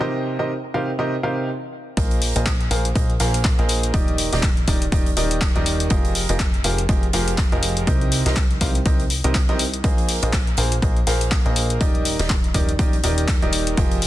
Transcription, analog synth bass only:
1.97 2.33 A#1 loud
2.36 2.69 A#1 medium
2.71 2.93 A#1 loud
2.96 3.18 A#1 loud
3.20 3.56 A#1 medium
3.59 3.92 A#1 loud
4.33 4.66 D#1 loud
4.68 4.90 D#1 loud
4.92 5.15 D#1 loud
5.17 5.53 D#1 loud
5.56 5.88 D#1 medium
5.91 6.26 F1 loud
6.29 6.62 F1 loud
6.64 6.87 F1 loud
6.89 7.11 F1 loud
7.13 7.49 F1 medium
7.52 7.85 F1 loud
7.87 8.23 C2 loud
8.26 8.59 C2 medium
8.61 8.84 C2 loud
8.86 9.22 C2 loud
9.24 9.46 C2 loud
9.49 9.82 C2 medium
9.84 10.20 A#1 medium
10.23 10.56 A#1 medium
10.58 10.80 A#1 medium
10.82 11.05 A#1 loud
11.07 11.43 A#1 medium
11.46 11.79 A#1 medium
11.81 12.17 D#1 medium
12.19 12.52 D#1 loud
12.55 12.77 D#1 loud
12.79 13.02 D#1 loud
13.04 13.40 D#1 loud
13.42 13.75 D#1 medium
13.77 14.07 F1 loud

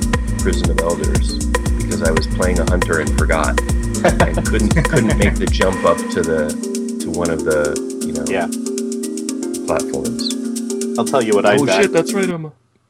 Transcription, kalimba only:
0.02 0.08 A#3 medium
0.27 0.38 G#3 medium
0.53 0.63 F4 medium
0.64 0.77 G#3 medium
0.90 1.03 D4 medium
1.15 1.28 A#3 medium
1.29 1.39 D4 loud
1.55 1.65 F4 medium
1.66 1.79 A#3 medium
1.91 2.04 G#3 loud
2.05 2.12 A#3 medium
2.17 2.29 A#3 medium
2.31 2.41 G#3 medium
2.56 2.66 F4 medium
2.68 2.81 G#3 medium
2.93 3.06 D4 medium
3.18 3.31 A#3 medium
3.32 3.43 D4 loud
3.58 3.68 F4 medium
3.69 3.83 A#3 medium
3.95 4.07 G#3 loud
4.09 4.15 A#3 medium
4.21 4.33 A#3 medium
4.34 4.45 G#3 medium
4.60 4.70 F4 medium
4.71 4.84 G#3 medium
4.96 5.09 D4 medium
5.22 5.35 A#3 loud
5.36 5.47 G#3 medium
5.61 5.72 A#4 medium
5.73 5.86 C4 medium
5.98 6.11 A#3 medium
6.12 6.18 C4 medium
6.23 6.36 C4 medium
6.37 6.48 A#3 medium
6.63 6.73 G4 medium
6.74 6.88 A#3 medium
7.00 7.13 D#4 medium
7.25 7.38 C4 medium
7.39 7.49 F4 medium
7.64 7.75 G4 medium
7.76 7.89 C4 medium
8.01 8.14 A#3 medium
8.15 8.22 C4 medium
8.27 8.39 C4 medium
8.41 8.51 A#3 medium
8.66 8.77 G4 medium
8.77 8.91 A#3 medium
9.03 9.16 D#4 medium
9.29 9.41 C4 medium
9.42 9.53 F4 medium
9.68 9.78 G4 medium
9.80 9.93 C4 medium
10.05 10.18 A#3 medium
10.19 10.25 C4 medium
10.30 10.43 C4 medium
10.44 10.55 A#3 medium
10.70 10.80 G4 medium
10.81 10.95 A#3 medium
11.07 11.20 D#4 medium
11.32 11.45 C4 medium
11.46 11.57 F4 medium
11.72 11.82 G4 medium
11.83 11.96 C4 medium
12.09 12.21 A#3 medium
12.23 12.29 C4 medium

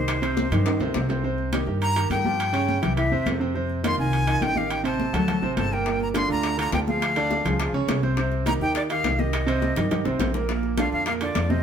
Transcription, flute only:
0.00 1.07 C5 medium
1.82 2.09 A#5 loud
2.11 2.93 G5 loud
2.97 3.38 E5 medium
3.86 3.98 C6 loud
3.99 4.44 G#5 loud
4.43 4.59 G5 loud
4.57 4.73 F5 medium
4.71 4.85 G5 loud
4.86 5.54 A5 medium
5.58 5.75 A5 medium
5.73 6.01 G5 medium
6.02 6.08 A#5 medium
6.17 6.29 C6 medium
6.31 6.57 A#5 loud
6.60 6.73 A#5 medium
6.74 6.80 G5 medium
6.88 7.71 F5 medium
8.47 8.53 A#5 loud
8.62 8.75 G5 loud
8.76 8.82 D5 loud
8.90 9.21 F5 loud
9.19 10.20 D#5 medium
10.78 10.92 F5 medium
10.92 11.06 F5 loud
11.07 11.13 F5 loud
11.22 11.52 D5 medium
11.50 11.62 D#5 medium

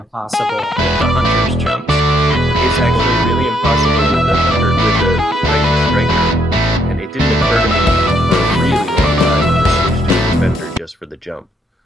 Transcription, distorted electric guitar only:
0.78 0.99 E2 medium
0.78 1.00 B2 medium
0.78 1.01 E3 medium
1.01 1.19 E2 medium
1.01 1.19 B2 medium
1.24 1.45 A2 medium
1.24 1.45 E3 loud
1.24 1.46 A3 medium
1.45 1.63 E2 medium
1.45 1.63 B2 medium
1.89 2.33 D3 medium
1.89 2.33 A3 medium
1.89 2.33 D4 loud
2.33 2.51 E2 medium
2.33 2.51 B2 medium
2.55 2.75 E2 medium
2.55 2.75 B2 medium
2.55 2.77 E3 loud
2.76 2.95 E2 medium
2.76 2.95 B2 medium
2.99 3.21 A2 medium
2.99 3.21 E3 medium
2.99 3.21 A3 medium
3.23 3.40 E2 medium
3.23 3.40 B2 medium
3.64 4.09 D3 medium
3.64 4.09 A3 medium
3.64 4.10 D4 medium
4.11 4.28 E2 medium
4.11 4.28 B2 medium
4.34 4.54 E2 medium
4.34 4.55 B2 medium
4.34 4.55 E3 medium
4.56 4.73 E2 medium
4.56 4.73 B2 medium
4.78 4.99 A2 medium
4.78 4.99 E3 medium
4.78 5.00 A3 medium
4.99 5.17 E2 medium
4.99 5.17 B2 medium
5.44 5.87 D3 medium
5.44 5.88 A3 medium
5.44 5.88 D4 loud
5.88 6.05 E2 medium
5.88 6.06 B2 medium
6.09 6.29 E2 medium
6.09 6.30 B2 medium
6.09 6.31 E3 loud
6.30 6.49 E2 medium
6.30 6.49 B2 medium
6.52 6.74 A2 medium
6.52 6.75 E3 medium
6.52 6.75 A3 medium
6.76 6.94 E2 medium
6.76 6.94 B2 medium
7.20 7.42 D3 medium
7.20 7.42 A3 medium
7.20 7.42 D4 loud
7.42 7.64 A2 medium
7.42 7.64 E3 medium
7.42 7.65 A3 medium
7.65 7.86 E2 medium
7.65 7.87 B2 medium
7.65 7.87 E3 medium
7.87 8.07 E2 medium
7.87 8.08 B2 medium
7.87 8.09 E3 medium
8.08 8.27 E2 medium
8.08 8.27 B2 medium
8.32 8.53 A2 medium
8.32 8.54 E3 loud
8.32 8.54 A3 loud
8.53 8.71 E2 medium
8.53 8.71 B2 medium
8.97 9.41 D3 medium
8.97 9.41 A3 loud
8.97 9.42 D4 medium
9.44 9.61 E2 medium
9.44 9.61 B2 medium
9.66 9.85 E2 medium
9.66 9.86 B2 medium
9.66 9.87 E3 loud
9.86 10.04 E2 medium
9.86 10.05 B2 medium
10.08 10.30 A2 medium
10.08 10.31 E3 medium
10.08 10.31 A3 loud
10.32 10.49 E2 medium
10.32 10.50 B2 medium

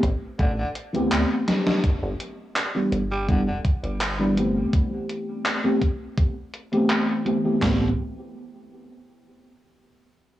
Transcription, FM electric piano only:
0.93 1.81 E3 loud
0.93 1.81 A3 medium
0.93 1.82 B3 medium
0.93 1.82 C4 medium
0.93 1.83 G4 loud
2.74 3.01 E3 medium
2.74 3.01 G3 medium
2.74 3.01 B3 medium
2.74 3.01 D4 medium
2.74 3.01 G4 medium
3.28 3.45 E3 medium
3.28 3.46 G3 medium
3.28 3.46 B3 medium
3.28 3.46 D4 medium
3.28 3.46 G4 medium
4.19 4.34 E3 medium
4.19 4.34 G3 medium
4.19 4.34 B3 medium
4.19 4.34 D4 medium
4.19 4.35 B4 loud
4.36 5.59 E3 medium
4.36 5.59 A3 medium
4.36 5.60 B3 medium
4.36 5.60 C4 medium
4.36 5.61 G4 medium
5.64 5.80 E3 medium
5.64 5.80 A3 medium
5.64 5.80 B3 medium
5.64 5.80 C4 medium
5.64 5.80 G4 medium
6.72 7.22 E3 medium
6.72 7.22 A3 medium
6.72 7.22 B3 medium
6.72 7.22 C4 medium
6.72 7.22 G4 loud
7.25 7.40 E3 loud
7.25 7.40 A3 medium
7.25 7.40 B3 medium
7.25 7.41 C4 medium
7.25 7.41 G4 loud
7.44 7.59 E3 medium
7.44 7.60 A3 medium
7.44 7.61 B3 medium
7.44 7.62 C4 medium
7.44 7.63 G4 medium
7.60 7.88 E3 medium
7.60 7.89 A3 medium
7.60 7.89 B3 medium
7.60 7.90 C4 medium
7.64 7.91 G4 medium

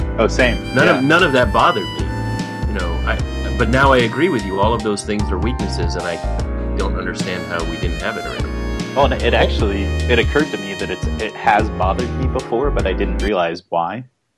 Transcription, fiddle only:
0.40 0.61 G5 loud
0.63 1.16 G5 loud
1.20 1.61 A5 loud
1.60 2.01 B5 loud
2.00 2.79 A5 loud
2.80 3.21 D5 medium
3.19 3.61 D#5 loud
3.60 3.99 F5 medium
3.99 4.75 A#5 medium
7.20 7.55 C#5 loud
7.54 7.61 D5 medium
7.60 8.02 D#5 loud
8.00 8.41 F5 loud
8.40 9.19 C#5 loud
9.20 9.61 C5 medium
9.60 12.00 D#5 loud
13.20 13.28 G5 loud

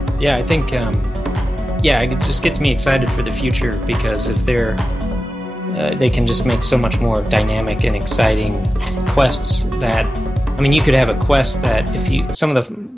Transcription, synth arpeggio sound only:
0.08 0.14 F#3 loud
0.18 0.22 G4 medium
0.40 0.47 F#3 medium
0.51 0.55 F#4 medium
0.61 0.71 G4 loud
0.72 0.76 A3 medium
0.83 0.87 F#3 medium
0.93 1.00 F#3 medium
1.04 1.08 G4 medium
1.15 1.25 G3 medium
1.26 1.32 F#3 medium
1.36 1.43 C#4 medium
1.47 1.57 F#3 medium
1.58 1.62 A3 medium
1.68 1.72 F#3 medium
1.79 1.86 F#3 medium
1.90 1.94 G4 medium
2.01 2.07 F#3 medium
2.11 2.15 F#3 loud
2.22 2.32 E3 medium
2.33 2.39 E3 medium
2.43 2.47 G3 loud
2.65 2.72 F#3 loud
2.76 2.86 F#3 medium
2.86 2.93 F#4 loud
2.97 3.07 A3 medium
3.08 3.12 F#4 loud
3.18 3.28 G4 loud
3.29 3.33 A3 medium
3.40 3.44 F#3 medium
3.51 3.57 F#3 loud
3.61 3.65 G4 medium
3.83 3.89 F#3 medium
3.93 3.97 F#4 loud
4.04 4.14 G4 loud
4.15 4.19 A3 medium
4.26 4.30 F#3 medium
4.36 4.43 F#3 medium
4.47 4.51 G4 medium
4.58 4.68 G3 medium
4.68 4.75 F#3 medium
4.79 4.86 C#4 medium
4.90 5.00 F#3 medium
5.01 5.05 A3 medium
5.11 5.15 F#3 medium
6.08 6.14 F#3 loud
6.18 6.28 F#3 medium
6.29 6.36 F#4 loud
6.40 6.50 A3 medium
6.51 6.55 F#4 loud
6.61 6.71 G4 loud
6.72 6.76 A3 medium
6.83 6.87 F#3 medium
6.93 7.00 F#3 loud
7.04 7.08 G4 medium
7.26 7.32 F#3 medium
7.36 7.40 F#4 loud
7.47 7.57 G4 loud
7.58 7.62 A3 medium
7.68 7.72 F#3 medium
7.79 7.86 F#3 medium
7.90 7.94 G4 medium
8.01 8.11 G3 medium
8.11 8.18 F#3 medium
8.22 8.29 C#4 medium
8.33 8.43 F#3 medium
8.43 8.47 A3 medium
8.54 8.58 F#3 medium
8.65 8.72 F#3 medium
8.76 8.80 G4 medium
8.86 8.93 F#3 medium
8.97 9.01 F#3 loud
9.08 9.17 E3 medium
9.18 9.25 E3 medium
9.29 9.33 G3 loud
9.51 9.57 F#3 loud
9.61 9.71 F#3 medium
9.72 9.79 F#4 loud
9.83 9.93 A3 medium
9.93 9.97 F#4 loud
10.04 10.14 G4 loud
10.15 10.19 A3 medium
10.26 10.30 F#3 medium
10.36 10.43 F#3 loud
10.47 10.51 G4 medium
10.68 10.75 F#3 medium
10.79 10.83 F#4 loud
10.90 11.00 G4 loud
11.01 11.05 A3 medium
11.11 11.15 F#3 medium
11.22 11.29 F#3 medium
11.33 11.37 G4 medium
11.43 11.53 G3 medium
11.54 11.61 F#3 medium
11.65 11.72 C#4 medium
11.76 11.86 F#3 medium
11.86 11.90 A3 medium
11.97 12.01 F#3 medium
12.08 12.14 F#3 medium
12.18 12.22 G4 medium
12.29 12.35 F#3 medium

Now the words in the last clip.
Yeah, I think, um, yeah, it just gets me excited for the future because if they're, uh, they can just make so much more dynamic and exciting quests that, I mean, you could have a quest that if you, some of the,